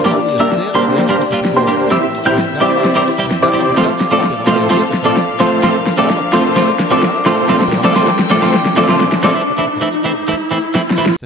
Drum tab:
HH |x--x--o--x--x--x--o--x--x--x--o--x--x--x--o--x--|x--x--o--x--x--x--o--x--x--x--o--x--x--x--o--x--|x--x--o--x--x--x--o--x--x--x--o--x--x--x--o--x--|x--x--o--x--x--x--o--x--x--x--o--x--x--x--o--x--|
SD |o-----------o-----------o-----------o-----------|o-----------o-----------o-----------o-----------|o-----o-----o-----o-----o-----o-----o-----o-----|o-----o-----o-----o-----o-----o-----o-----o-----|

HH |x--x--o--x--x--x--o--x--x--x--o--x--x--x--o--x--|------------------------------------------------|
SD |o--o--o--o--o--o--o--o--o--o--o--o--o--o--o--o--|------------------------------------o---o---o---|